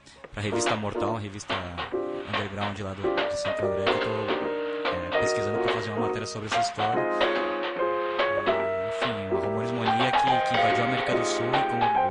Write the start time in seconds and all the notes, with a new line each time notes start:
0.24 brush sweep, kick
0.52 A#3 D4 D#4 F4
0.66 G1, snare, hi-hat pedal
0.94 A#3 D4 D#4 F4
1.08 brush sweep, kick
1.49 G1, snare, hi-hat pedal
1.77 snare
1.92 C4 D4 F4 G4, brush sweep, kick
2.33 G1, snare, hi-hat pedal
2.61 snare
2.75 brush sweep, kick
3.03 C4 D4 F4 G4
3.17 G1 D5, snare, hi-hat pedal
3.45 D#5, snare
3.58 C2 A#4, brush sweep, kick
3.63 G4 D5
3.86 A#3 D4 D#4 G4 C5, snare, ride
4.00 A#1, hi-hat pedal
4.28 A#3 D4 D#4 G4, snare
4.42 D#2 D4 D#4 A#4, brush sweep, kick
4.85 C5, snare, hi-hat pedal
5.11 F#4 A#4 D#5, snare
5.26 D#2, brush sweep, kick
5.54 A#3 C#4 F4 F#4
5.67 snare, hi-hat pedal
5.96 A#3 C4 D#4 F#4
6.09 G#1, brush sweep, kick
6.51 F5, snare, hi-hat pedal
6.79 F#5, kick, snare
6.92 C#2 G#3 C4 D#4 F4 D#5, brush sweep, kick
6.97 G#4 C5
7.20 F4 G#4 C#5, snare, ride
7.34 G#3 C4 D#4 G#4, hi-hat pedal
7.63 snare
7.76 G#1 C5, brush sweep, kick
7.81 F4 G#4
8.18 C#5, snare, hi-hat pedal
8.38 C#5
8.46 G#3 A#3 E4 G4 A#4 E5, snare
8.60 C2, brush sweep, kick
9.01 snare, hi-hat pedal
9.31 G3 A#3 E4 G4
9.43 G2, brush sweep, kick
9.85 G5, snare, hi-hat pedal
9.99 snare
10.13 G#5, snare
10.27 F2 D#5 G5, brush sweep, kick, ride
10.31 C5
10.54 F5, kick, ride
10.58 G#4 C5
10.69 D#2 G#3 C4 D#4 G4, hi-hat pedal
10.97 snare
11.07 D5
11.11 G#2 G#3 C4 D#4 F4 G4 G#4 D#5, brush sweep, kick
11.53 G5, snare, hi-hat pedal
11.81 G#5, snare
11.94 D2 C5 G5, brush sweep, kick